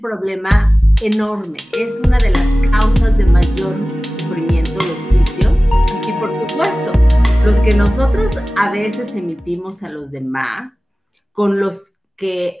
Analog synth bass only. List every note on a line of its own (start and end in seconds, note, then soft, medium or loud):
0.51 0.78 G#1 loud
0.82 0.95 G#1 loud
2.04 3.24 D#1 medium
3.26 3.40 G#1 loud
5.10 5.24 F#1 medium
5.41 5.68 D#1 loud
5.71 5.85 D#1 medium
6.94 8.14 A#1 medium
8.16 8.30 D#1 loud
10.00 10.14 C#2 medium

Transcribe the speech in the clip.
problema enorme. Es una de las causas de mayor sufrimiento, los juicios. Y por supuesto, los que nosotros a veces emitimos a los demás, con los que